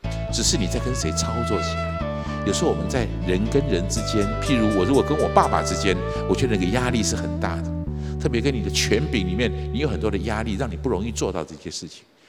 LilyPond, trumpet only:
\new Staff \with { instrumentName = "Trumpet" } { \time 4/4 \key d \major \tempo 4 = 123 r4. cis''8 e''2 | d''8 d''4. r2 | e''4 d''4 d''4 e''4 | d''4 r2. |
r1 | r1 | }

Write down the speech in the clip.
只是你在跟谁操作起来。有时候我们在人跟人之间，譬如我如果跟我爸爸之间，我觉得那个压力是很大的，特别跟你的权柄里面，你有很多的压力，让你不容易做到这些事情。